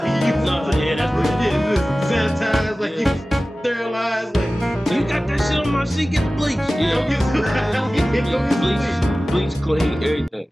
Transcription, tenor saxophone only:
0.00 0.21 E4 medium
0.22 0.46 D#4 medium
0.48 0.71 C#4 medium
0.99 1.52 B3 medium
1.50 1.77 D#4 loud
1.75 2.53 C#4 medium
2.53 2.60 C#4 medium
3.05 3.12 C#4 medium
3.31 3.38 C#4 medium
4.61 4.77 A#3 medium
4.75 4.89 G3 medium
4.88 5.02 G#3 medium
5.00 5.15 G3 medium
5.13 5.28 F3 medium
5.27 5.39 G3 medium
5.40 5.55 G#3 medium
6.58 6.71 C#4 medium
6.69 6.85 D#4 medium
6.83 6.98 E4 medium
6.97 7.10 D#4 medium
7.09 7.22 C#4 medium
7.20 7.36 C4 medium
7.35 7.50 A3 medium
7.48 7.75 G#3 medium
7.73 7.89 C4 medium
7.88 7.99 A3 medium
8.01 9.51 A#3 medium

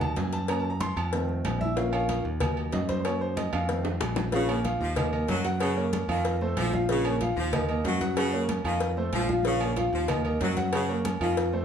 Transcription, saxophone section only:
4.33 4.59 C#3 loud
4.81 5.07 F3 medium
5.29 5.46 F#3 medium
5.61 5.86 C#3 medium
6.09 6.35 D#3 medium
6.58 6.74 F3 medium
6.89 7.15 C#3 loud
7.37 7.63 F3 medium
7.85 8.02 F#3 medium
8.17 8.43 C#3 loud
8.65 8.90 D#3 medium
9.13 9.30 F3 medium
9.45 9.70 C#3 loud
9.93 10.19 F3 medium
10.42 10.58 F#3 medium
10.73 10.99 C#3 loud
11.21 11.47 D#3 medium

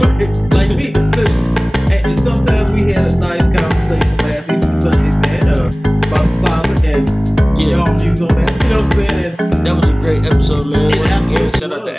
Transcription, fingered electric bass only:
0.03 0.45 G#1 loud
0.52 0.78 F1 medium
0.95 1.21 G#1 loud
1.25 1.67 A#1 loud
1.74 1.85 C2 medium
2.17 2.44 C2 medium
2.48 2.90 F1 loud
2.96 3.23 F1 medium
3.40 3.66 G1 medium
3.70 4.12 G#1 medium
4.19 4.30 A#1 medium
4.62 4.94 D#2 medium
4.93 5.34 G#1 loud
5.41 5.68 F1 medium
5.85 6.11 G#1 medium
6.15 6.57 A#1 medium
6.64 6.75 C2 medium
7.07 7.33 G#1 medium
7.38 7.79 C#2 loud
7.86 8.12 G#1 medium
8.30 8.56 C2 medium
8.60 9.02 C#2 loud
9.09 9.20 D#2 medium
9.52 9.78 D#2 medium
9.83 10.24 G#1 loud
10.31 10.57 F1 medium
10.74 11.01 G#1 loud
11.05 11.47 A#1 loud
11.54 11.60 C2 medium

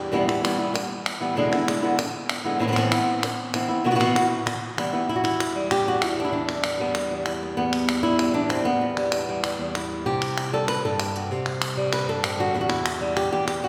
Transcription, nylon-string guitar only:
0.00 0.10 E2 medium
0.00 0.11 G3 soft
0.00 0.12 D4 medium
0.00 0.13 G4 medium
0.12 0.27 E2 medium
0.12 0.27 B2 medium
0.12 0.28 E3 medium
0.12 0.28 G3 medium
0.12 0.27 B3 medium
0.12 0.27 E4 medium
0.28 0.41 E3 soft
0.28 0.42 G3 soft
0.28 0.43 B3 soft
0.28 0.43 E4 medium
0.43 0.58 E3 soft
0.43 0.59 G3 medium
0.43 0.58 B3 medium
0.43 0.57 E4 medium
0.58 0.73 E3 soft
0.58 0.73 G3 soft
0.58 0.73 B3 soft
0.58 0.74 E4 medium
0.74 muted nylon-string guitar stroke medium
1.21 1.37 E3 soft
1.21 1.37 G3 soft
1.21 1.36 B3 medium
1.21 1.36 E4 soft
1.36 1.51 E2 medium
1.36 1.52 B2 medium
1.36 1.52 D3 medium
1.36 1.51 G#3 medium
1.36 1.51 B3 medium
1.36 1.50 E4 medium
1.51 1.66 D3 soft
1.51 1.67 G#3 soft
1.51 1.67 B3 soft
1.51 1.67 E4 medium
1.68 1.83 D3 medium
1.68 1.83 G#3 medium
1.68 1.82 B3 medium
1.68 1.81 E4 medium
1.82 1.98 D3 soft
1.82 1.98 G#3 soft
1.82 1.98 B3 soft
1.82 1.98 E4 medium
1.99 muted nylon-string guitar stroke medium
2.45 2.59 D3 soft
2.45 2.60 G#3 soft
2.45 2.60 B3 medium
2.45 2.60 E4 medium
2.59 2.75 A2 medium
2.59 2.62 E3 medium
2.59 2.66 E3 medium
2.59 2.63 B3 medium
2.59 2.63 C4 medium
2.59 2.64 E4 medium
2.64 2.71 E3 medium
2.64 2.67 C4 medium
2.68 2.72 B3 medium
2.68 2.71 C4 medium
2.68 2.72 E4 medium
2.72 2.76 E3 medium
2.72 2.76 B3 medium
2.72 2.76 C4 medium
2.72 2.77 E4 medium
2.76 2.91 A2 medium
2.76 2.91 E3 medium
2.76 2.92 B3 medium
2.76 2.92 C4 medium
2.76 2.90 E4 medium
2.91 3.23 B3 medium
2.91 3.23 C4 soft
2.91 3.22 E4 medium
3.23 muted nylon-string guitar stroke medium
3.54 3.69 E3 medium
3.54 3.69 B3 medium
3.54 3.69 C4 medium
3.54 3.67 E4 medium
3.69 3.84 B3 medium
3.69 3.85 C4 soft
3.69 3.84 E4 medium
3.84 3.98 B2 medium
3.84 3.87 E3 medium
3.84 3.88 B3 medium
3.84 3.88 E4 medium
3.84 3.88 F#4 medium
3.91 3.94 E3 medium
3.91 3.94 B3 medium
3.91 3.95 E4 medium
3.91 3.95 F#4 medium
3.95 3.98 E3 medium
3.95 3.99 B3 medium
3.95 3.99 E4 medium
3.95 3.99 F#4 medium
4.00 4.15 B2 medium
4.00 4.15 E3 medium
4.00 4.15 B3 medium
4.00 4.15 E4 medium
4.00 4.14 F#4 medium
4.15 4.45 B3 soft
4.15 4.46 E4 soft
4.15 4.46 F#4 medium
4.46 muted nylon-string guitar stroke medium
4.77 4.92 E3 medium
4.77 4.93 G3 medium
4.77 4.92 B3 medium
4.77 4.92 E4 medium
4.93 5.09 E3 soft
4.93 5.09 G3 soft
4.93 5.08 B3 soft
4.93 5.08 E4 soft
5.09 5.85 E2 medium
5.09 5.22 E4 medium
5.16 5.54 F#4 medium
5.24 5.71 E4 medium
5.55 6.80 G3 medium
5.72 6.04 G4 loud
5.86 6.32 E2 medium
5.86 6.18 F#4 medium
6.04 6.23 E4 medium
6.20 6.31 D4 medium
6.25 6.62 E4 medium
6.32 7.11 E2 medium
6.32 7.26 D4 medium
6.50 6.65 B3 soft
6.65 6.81 B3 soft
6.80 8.04 G3 medium
6.80 6.96 B3 soft
6.97 7.42 B3 medium
7.11 7.57 E2 medium
7.27 7.57 E4 soft
7.43 7.57 B3 soft
7.57 8.34 E2 medium
7.57 8.34 B3 medium
8.03 8.20 G3 medium
8.03 8.66 E4 loud
8.21 8.98 G3 soft
8.34 8.80 E2 medium
8.34 8.65 D4 loud
8.49 8.66 C4 medium
8.65 9.75 B3 medium
8.81 9.58 E2 medium
8.98 9.12 G3 soft
9.13 9.28 G3 soft
9.29 9.45 G3 medium
9.45 10.53 G3 medium
9.59 10.06 E2 medium
9.76 11.16 E4 soft
9.92 10.05 B3 soft
10.06 10.84 C3 medium
10.06 10.53 G4 medium
10.53 11.77 G3 medium
10.53 10.68 A4 medium
10.69 10.84 B4 loud
10.85 11.29 G2 medium
10.85 11.00 A4 loud
11.00 11.30 G4 loud
11.16 11.62 F#4 medium
11.31 12.08 C3 medium
11.31 11.93 G4 medium
11.77 12.39 G3 medium
11.93 12.08 B4 loud
12.08 12.53 G2 medium
12.08 12.24 A4 loud
12.23 12.39 C3 medium
12.23 12.55 G4 medium
12.39 12.55 D3 medium
12.39 12.55 F#4 medium
12.54 13.32 E2 medium
12.54 12.68 E4 medium
12.61 12.99 F#4 medium
12.69 13.16 E4 medium
13.01 13.68 G3 medium
13.17 13.31 G4 medium
13.32 13.68 E2 medium
13.32 13.46 G4 medium
13.47 13.68 G4 medium
13.64 13.68 F#4 medium

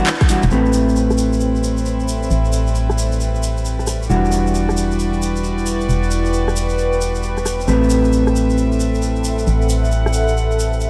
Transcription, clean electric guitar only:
0.29 0.44 E3 medium
0.29 0.44 G3 medium
0.29 0.44 D4 medium
0.29 0.44 F#4 loud
0.51 4.08 A3 medium
0.51 4.08 C4 medium
0.51 4.08 G4 medium
0.51 4.08 B4 medium
4.09 7.66 E3 medium
4.09 7.66 G3 medium
4.09 7.66 D4 medium
4.09 7.66 F#4 medium
7.67 10.90 A3 medium
7.67 10.90 C4 medium
7.67 10.90 G4 medium
7.67 10.90 B4 medium

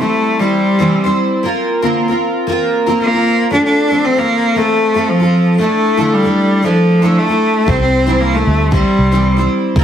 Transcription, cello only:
0.00 0.41 A3 medium
0.39 1.17 G3 medium
3.01 3.49 A#3 medium
3.53 3.64 D4 medium
3.65 4.07 D4 medium
4.05 4.20 C4 medium
4.19 4.59 A#3 medium
4.57 5.11 A3 medium
5.09 5.60 F3 medium
5.60 6.15 A3 medium
6.13 6.66 G3 medium
6.65 7.19 F3 medium
7.18 7.70 A3 medium
7.68 7.81 C4 medium
7.81 8.22 C4 medium
8.21 8.36 A#3 medium
8.35 8.73 A3 medium
8.74 9.47 G3 medium

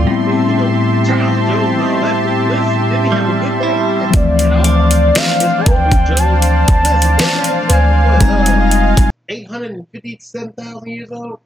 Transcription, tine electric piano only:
0.04 4.08 A2 medium
0.04 4.09 G3 medium
0.04 4.10 B3 medium
0.09 4.11 C4 medium
0.09 4.11 E4 medium
4.10 8.15 F3 medium
4.10 8.16 A3 medium
4.15 8.18 E3 medium
4.15 8.17 C4 medium
8.17 9.10 G3 medium
8.17 9.10 G#3 medium
8.22 9.10 C4 medium
8.22 9.10 D#4 medium

